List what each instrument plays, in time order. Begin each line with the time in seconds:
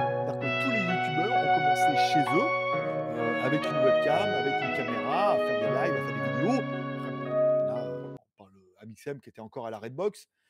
Already playing: harp B2 B3 B4 C#5
0.41 harp B3, violin E5
0.88 harp F#4, violin F#5
1.35 harp C#5
1.82 harp B4
2.27 harp C#5, violin C#6
2.72 harp D#2
3.17 harp A#3, violin C#5
3.62 harp F#4 D#5, violin D#5
4.09 harp G#2, violin F#5
4.62 harp B3, violin E5
4.88 violin C#5
5.12 harp G#4 D#5, violin D#5
5.65 harp C#2, violin C#5
6.20 harp B3
6.73 harp F#4
7.25 harp D#5
7.76 harp B4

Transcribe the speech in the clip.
C'est-à-dire que tous les youtubeurs ont commencé chez eux, euh, avec une webcam, avec une caméra, à faire des lives, à faire des vidéos. Après, bon, il y en a, on parle Amixem qui était encore à la Redbox,